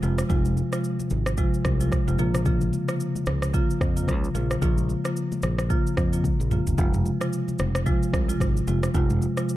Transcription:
0.02 F1 C3 F3 G#3 F4, high conga, low conga, shaker
0.18 cross-stick, shaker
0.29 F1 C3 F3 G#3 F4, kick, low conga, shaker
0.45 high conga, shaker
0.57 high conga, shaker
0.72 C3 F3 G#3 F4, cross-stick, shaker
0.84 shaker
0.99 high conga, shaker
1.10 G#1, high conga, low conga, shaker
1.26 cross-stick, shaker
1.37 C3 F3 G#3 F4, kick, shaker
1.54 shaker
1.65 C2, kick, cross-stick, shaker
1.80 C3 F3 G#3 F4, shaker
1.92 kick, cross-stick, shaker
2.07 F1 C3 F3 G#3 F4, shaker
2.19 A#1 C#3 F3 A#3 F4, high conga, low conga, shaker
2.35 cross-stick, shaker
2.46 C#3 F3 A#3 F4, kick, low conga, shaker
2.61 high conga, shaker
2.73 high conga, shaker
2.88 C#3 F3 A#3 F4, cross-stick, shaker
3.00 shaker
3.16 high conga, shaker
3.26 C#2, cross-stick, high conga, low conga, shaker
3.42 cross-stick, shaker
3.54 C#3 F3 A#3 F4, kick, shaker
3.70 shaker
3.81 F2, kick, cross-stick, shaker
3.96 C#3 F3 A#3 F4, shaker
4.08 C#2, kick, cross-stick, shaker
4.24 shaker
4.34 A#1 C#3 F3 A#3 F4, high conga, low conga, shaker
4.51 cross-stick, shaker
4.62 A#1 C#3 F3 A#3 F4, kick, low conga, shaker
4.78 high conga, shaker
4.89 high conga, shaker
5.04 C#3 F3 A#3 F4, cross-stick, shaker
5.16 shaker
5.32 high conga, shaker
5.42 A#1, cross-stick, high conga, low conga, shaker
5.59 cross-stick, shaker
5.70 C#3 F3 A#3 F4, kick, shaker
5.87 shaker
5.97 F2, kick, cross-stick, shaker
6.12 C#3 F3 A#3 F4, shaker
6.24 kick, high tom, high conga, shaker
6.40 A#1, mid tom, shaker
6.51 C#3 F3 A#3 F4, mid tom, high conga, low conga, shaker
6.67 G1, floor tom, shaker
6.78 F1 C3 F3 G#3 F4, kick, low conga, shaker
6.94 mid tom, high conga, shaker
7.06 high conga, shaker
7.20 C3 F3 G#3 F4, cross-stick, shaker
7.33 shaker
7.48 high conga, shaker
7.59 F1, cross-stick, high conga, low conga, shaker
7.75 cross-stick, shaker
7.86 C3 F3 G#3 F4, kick, shaker
8.03 shaker
8.13 C2, kick, cross-stick, shaker
8.29 C3 F3 G#3 F4, shaker
8.40 G#1, kick, cross-stick, high conga, shaker
8.57 shaker
8.67 F1 C3 F3 G#3 F4, high conga, low conga, shaker
8.83 cross-stick, shaker
8.94 F1 C3 F3 G#3 F4, kick, low conga, shaker
9.10 mid tom, high conga, shaker
9.22 high conga, shaker
9.37 C3 F3 G#3 F4, cross-stick, shaker
9.49 shaker

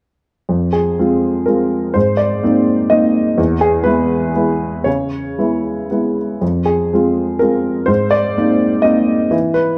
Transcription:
0.49 F2
0.73 G#4
0.99 G#3 C4 F4
1.46 G#3 C4 F4 A#4
1.94 G#2 C5
2.17 D5
2.43 A#3 C4 D#4
2.90 A#3 C4 D#4 D#5
3.38 E2
3.61 G#4
3.84 G#3 B3 E4 B4
4.36 G#3 B3 E4
4.84 C#3 C#5
5.38 G#3 B3 E4
5.90 G#3 B3 E4
6.41 F2
6.65 G#4
6.93 G#3 C4 F4
7.39 G#3 C4 F4 A#4
7.86 G#2 C5
8.11 D5
8.37 A#3 C4 D#4
8.82 A#3 C4 D#4 D#5
9.31 E3
9.54 B4

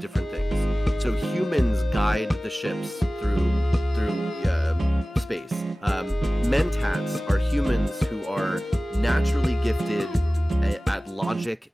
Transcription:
0.01 muted clean electric guitar stroke
0.15 D#4 G#4, kick, closed hi-hat
0.35 F1, closed hi-hat
0.51 G#1 D#3 G#3 C4 F4, closed hi-hat
0.87 kick, cross-stick, closed hi-hat
1.08 closed hi-hat
1.22 D#3 G#3 C4 F4 C5, closed hi-hat
1.44 closed hi-hat
1.58 A#1, kick, closed hi-hat
1.79 closed hi-hat
1.93 G#1 D#3 G#3 C4 F4, closed hi-hat
2.15 closed hi-hat
2.30 A#4, kick, cross-stick, closed hi-hat
2.51 closed hi-hat
2.65 D#3 G#3 C4 F4, open hi-hat
3.01 F4 G#4, kick, closed hi-hat
3.22 A#1, closed hi-hat
3.36 C#2 F3 G#3 C#4 F4, closed hi-hat
3.73 kick, cross-stick, closed hi-hat
3.95 closed hi-hat
4.08 F3 G#3 C#4 F4, closed hi-hat
4.45 D#2, kick, closed hi-hat
4.65 closed hi-hat
4.79 C#2 F3 G#3 C#4 F4, closed hi-hat
5.01 closed hi-hat
5.16 kick, cross-stick, closed hi-hat
5.37 closed hi-hat
5.51 F3 G#3 C#4 F4, open hi-hat
5.72 closed hi-hat
5.86 D#4 G#4, kick, closed hi-hat, cabasa
6.07 F1, closed hi-hat, cabasa
6.22 G#1 D#3 G#3 C4 F4, cross-stick, closed hi-hat, cabasa
6.44 cabasa
6.58 kick, cross-stick, closed hi-hat, cabasa
6.79 closed hi-hat, cabasa
6.94 D#3 G#3 C4 F4 C5, closed hi-hat, cabasa
7.15 cross-stick, cabasa
7.29 A#1, kick, closed hi-hat, cabasa
7.50 closed hi-hat, cabasa
7.64 G#1 D#3 G#3 C4 F4, closed hi-hat, cabasa
7.87 cabasa
8.01 A#4, kick, cross-stick, closed hi-hat, cabasa
8.22 closed hi-hat, cabasa
8.37 D#3 G#3 C4 F4, open hi-hat, cabasa
8.57 cabasa
8.72 F4 G#4, kick, closed hi-hat, cabasa
8.93 A#1, closed hi-hat, cabasa
9.08 C#2 F3 G#3 C#4 F4, cross-stick, closed hi-hat, cabasa
9.28 closed hi-hat, cabasa
9.44 kick, cross-stick, closed hi-hat, cabasa
9.64 closed hi-hat, cabasa
9.79 F3 G#3 C#4 F4, closed hi-hat, cabasa
10.00 cross-stick, cabasa
10.14 D#2, kick, closed hi-hat, cabasa
10.34 closed hi-hat, cabasa
10.50 C#2 F3 G#3 C#4 F4, closed hi-hat, cabasa
10.71 closed hi-hat, cabasa
10.87 kick, cross-stick, closed hi-hat, cabasa
11.07 closed hi-hat, cabasa
11.22 F3 G#3 C#4 F4, open hi-hat, cabasa
11.43 muted clean electric guitar stroke

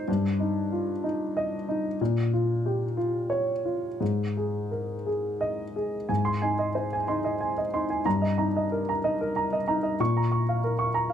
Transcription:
Already playing: C5
0.08 G2
0.40 D#4
0.72 F4
1.04 D#4
1.37 D#5
1.69 D#4
2.01 A#2
2.33 F4
2.66 G4
2.97 F4
3.30 C#5
3.65 F4
4.00 G#2
4.37 G#4
4.71 A#4
5.06 G#4
5.41 D#5
5.76 G#4
6.09 G#2 G#5
6.25 C6
6.42 D#4 G#5
6.59 D#5
6.75 C5
6.93 G#5
7.08 D#4 C6
7.24 D#5
7.41 G#5
7.58 D#5
7.73 D#4 C6
7.90 G#5
8.05 G2 A#5
8.22 D#5
8.38 D#4 A#5
8.57 D#5
8.72 A#4
8.89 A#5
9.04 D#4 D#5
9.21 A#4
9.36 A#5
9.53 D#5
9.68 D#4 A#5
9.83 D#5
10.00 A#2 C#6
10.17 A#5
10.32 C#6
10.49 F5
10.64 A#4
10.79 C#6
10.94 A#5
11.10 F5

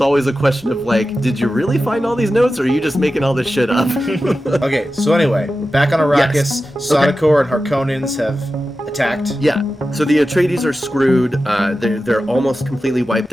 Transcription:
0.15 C#3
0.40 C#3
0.66 G#4
0.91 G#3
1.17 C#3
1.42 G#3
1.68 C#3
1.93 C#4
2.18 C#3
2.44 B3
2.69 G#4
2.95 F#3
3.20 C#3
3.45 G#3
3.71 B3
3.96 C#4
4.22 C#3
4.47 C#3
4.73 G#4
4.98 G#3
5.23 C#3
5.49 G#3
5.74 C#3
6.00 C#4
6.25 C#3
6.51 B3
6.76 G#4
7.01 F#3
7.27 C#3
7.52 G#3
7.78 C#3
8.03 C#4
8.29 C#3
8.54 C#3
8.79 G#4
9.05 G#3
9.30 C#3
9.56 G#3
9.81 C#3
10.06 C#4
10.32 C#3
10.57 B3
10.83 G#4
11.08 F#3
11.33 C#3
11.59 G#3
11.84 G#3
12.10 G#3
12.35 B3
12.61 C#3
12.86 G#4
13.12 G#3

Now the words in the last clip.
always a question of like did you really find all these notes or are you just making all this shit up Okay, so anyway, we're back on Arrakis. Yes. Sardaukar and Harkonnens have attacked. Yeah. So the Atreides are screwed. Uh, they're they're almost completely wiped